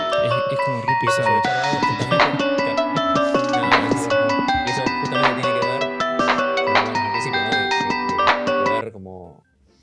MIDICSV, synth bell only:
0, 0, Header, 1, 2, 480
1, 0, Start_track
1, 0, Key_signature, 2, "minor"
1, 0, Tempo, 379747
1, 1826, Time_signature, 4, 2, 24, 8
1, 11136, End_track
2, 0, Start_track
2, 0, Title_t, "Synth bell"
2, 0, Program_c, 0, 98
2, 148, Note_on_c, 0, 86, 76
2, 158, Note_on_c, 0, 74, 64
2, 351, Note_off_c, 0, 86, 0
2, 357, Note_off_c, 0, 74, 0
2, 388, Note_on_c, 0, 85, 90
2, 398, Note_on_c, 0, 73, 63
2, 726, Note_off_c, 0, 85, 0
2, 731, Note_off_c, 0, 73, 0
2, 744, Note_on_c, 0, 83, 80
2, 754, Note_on_c, 0, 95, 62
2, 847, Note_off_c, 0, 83, 0
2, 853, Note_off_c, 0, 95, 0
2, 1110, Note_on_c, 0, 82, 80
2, 1120, Note_on_c, 0, 94, 62
2, 1312, Note_off_c, 0, 82, 0
2, 1318, Note_off_c, 0, 94, 0
2, 1349, Note_on_c, 0, 85, 83
2, 1359, Note_on_c, 0, 73, 65
2, 1552, Note_off_c, 0, 85, 0
2, 1558, Note_off_c, 0, 73, 0
2, 1590, Note_on_c, 0, 82, 79
2, 1600, Note_on_c, 0, 94, 57
2, 1792, Note_off_c, 0, 82, 0
2, 1798, Note_off_c, 0, 94, 0
2, 1826, Note_on_c, 0, 78, 99
2, 1837, Note_on_c, 0, 90, 84
2, 2030, Note_off_c, 0, 78, 0
2, 2036, Note_off_c, 0, 90, 0
2, 2067, Note_on_c, 0, 82, 81
2, 2077, Note_on_c, 0, 94, 62
2, 2271, Note_off_c, 0, 82, 0
2, 2276, Note_off_c, 0, 94, 0
2, 2310, Note_on_c, 0, 83, 82
2, 2319, Note_on_c, 0, 95, 68
2, 2647, Note_off_c, 0, 83, 0
2, 2652, Note_off_c, 0, 95, 0
2, 2667, Note_on_c, 0, 86, 84
2, 2677, Note_on_c, 0, 74, 67
2, 2769, Note_off_c, 0, 86, 0
2, 2775, Note_off_c, 0, 74, 0
2, 3028, Note_on_c, 0, 85, 82
2, 3038, Note_on_c, 0, 73, 71
2, 3231, Note_off_c, 0, 85, 0
2, 3237, Note_off_c, 0, 73, 0
2, 3269, Note_on_c, 0, 83, 76
2, 3279, Note_on_c, 0, 95, 60
2, 3719, Note_off_c, 0, 83, 0
2, 3725, Note_off_c, 0, 95, 0
2, 3749, Note_on_c, 0, 88, 108
2, 3759, Note_on_c, 0, 76, 81
2, 3952, Note_off_c, 0, 88, 0
2, 3958, Note_off_c, 0, 76, 0
2, 3991, Note_on_c, 0, 86, 87
2, 4002, Note_on_c, 0, 74, 64
2, 4193, Note_off_c, 0, 86, 0
2, 4199, Note_off_c, 0, 74, 0
2, 4226, Note_on_c, 0, 85, 88
2, 4237, Note_on_c, 0, 73, 67
2, 4565, Note_off_c, 0, 85, 0
2, 4570, Note_off_c, 0, 73, 0
2, 4586, Note_on_c, 0, 83, 86
2, 4597, Note_on_c, 0, 95, 67
2, 5150, Note_off_c, 0, 83, 0
2, 5156, Note_off_c, 0, 95, 0
2, 5186, Note_on_c, 0, 85, 99
2, 5197, Note_on_c, 0, 73, 70
2, 5390, Note_off_c, 0, 85, 0
2, 5396, Note_off_c, 0, 73, 0
2, 5427, Note_on_c, 0, 83, 85
2, 5437, Note_on_c, 0, 95, 62
2, 5631, Note_off_c, 0, 83, 0
2, 5637, Note_off_c, 0, 95, 0
2, 5668, Note_on_c, 0, 79, 101
2, 5678, Note_on_c, 0, 91, 83
2, 5871, Note_off_c, 0, 79, 0
2, 5877, Note_off_c, 0, 91, 0
2, 5903, Note_on_c, 0, 82, 85
2, 5913, Note_on_c, 0, 94, 58
2, 6109, Note_off_c, 0, 82, 0
2, 6114, Note_off_c, 0, 94, 0
2, 6149, Note_on_c, 0, 83, 85
2, 6159, Note_on_c, 0, 95, 68
2, 6486, Note_off_c, 0, 83, 0
2, 6492, Note_off_c, 0, 95, 0
2, 6505, Note_on_c, 0, 86, 83
2, 6515, Note_on_c, 0, 74, 67
2, 6608, Note_off_c, 0, 86, 0
2, 6613, Note_off_c, 0, 74, 0
2, 6867, Note_on_c, 0, 85, 76
2, 6877, Note_on_c, 0, 73, 66
2, 7071, Note_off_c, 0, 85, 0
2, 7077, Note_off_c, 0, 73, 0
2, 7107, Note_on_c, 0, 83, 92
2, 7116, Note_on_c, 0, 95, 66
2, 7558, Note_off_c, 0, 83, 0
2, 7563, Note_off_c, 0, 95, 0
2, 7586, Note_on_c, 0, 88, 110
2, 7596, Note_on_c, 0, 76, 80
2, 7790, Note_off_c, 0, 88, 0
2, 7796, Note_off_c, 0, 76, 0
2, 7828, Note_on_c, 0, 86, 90
2, 7838, Note_on_c, 0, 74, 64
2, 8031, Note_off_c, 0, 86, 0
2, 8037, Note_off_c, 0, 74, 0
2, 8066, Note_on_c, 0, 85, 83
2, 8076, Note_on_c, 0, 73, 71
2, 8405, Note_off_c, 0, 85, 0
2, 8410, Note_off_c, 0, 73, 0
2, 8427, Note_on_c, 0, 83, 84
2, 8437, Note_on_c, 0, 95, 64
2, 8529, Note_off_c, 0, 83, 0
2, 8535, Note_off_c, 0, 95, 0
2, 8783, Note_on_c, 0, 82, 87
2, 8793, Note_on_c, 0, 94, 61
2, 8989, Note_off_c, 0, 82, 0
2, 8994, Note_off_c, 0, 94, 0
2, 9028, Note_on_c, 0, 83, 82
2, 9037, Note_on_c, 0, 95, 61
2, 9231, Note_off_c, 0, 83, 0
2, 9237, Note_off_c, 0, 95, 0
2, 9269, Note_on_c, 0, 79, 82
2, 9280, Note_on_c, 0, 91, 65
2, 9472, Note_off_c, 0, 79, 0
2, 9478, Note_off_c, 0, 91, 0
2, 9506, Note_on_c, 0, 79, 99
2, 9516, Note_on_c, 0, 91, 84
2, 9710, Note_off_c, 0, 79, 0
2, 9716, Note_off_c, 0, 91, 0
2, 9748, Note_on_c, 0, 82, 82
2, 9757, Note_on_c, 0, 94, 61
2, 9951, Note_off_c, 0, 82, 0
2, 9957, Note_off_c, 0, 94, 0
2, 9988, Note_on_c, 0, 83, 83
2, 9998, Note_on_c, 0, 95, 70
2, 10326, Note_off_c, 0, 83, 0
2, 10331, Note_off_c, 0, 95, 0
2, 10346, Note_on_c, 0, 86, 78
2, 10355, Note_on_c, 0, 74, 63
2, 10448, Note_off_c, 0, 86, 0
2, 10454, Note_off_c, 0, 74, 0
2, 10707, Note_on_c, 0, 85, 86
2, 10717, Note_on_c, 0, 73, 67
2, 10910, Note_off_c, 0, 85, 0
2, 10916, Note_off_c, 0, 73, 0
2, 10943, Note_on_c, 0, 83, 72
2, 10953, Note_on_c, 0, 95, 62
2, 11136, Note_off_c, 0, 83, 0
2, 11136, Note_off_c, 0, 95, 0
2, 11136, End_track
0, 0, End_of_file